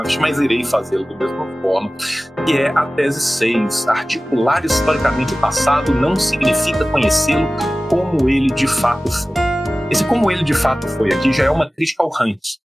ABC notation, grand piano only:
X:1
M:4/4
L:1/8
Q:1/4=103
K:Fm
V:1 name="Grand piano"
[CFAc]3 z [CFAc]3 z | [CFAc]3 z [CFAc]3 z | [Cc] [B,B]2 [Cc] [B,B]2 [Ee] [Ee] | [Ee] [Ff] [Aa]4- [Aa] z |
[Ff]2 [Ee]2 [B,B]2 [Cc]2 |]
V:2 name="Grand piano" clef=bass
[F,,,F,,]8 | [F,,,F,,]8 | [A,B,E]3 z2 [A,B,E] z2 | z [A,B,E]3 z [A,B,E] z2 |
z [G,A,E]3 z [G,A,E] z2 |]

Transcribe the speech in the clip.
mas irei fazê-lo da mesma forma, que é a tese 6. Articular historicamente o passado não significa conhecê-lo como ele de fato foi. Esse como ele de fato foi aqui já é uma crítica ao Rank.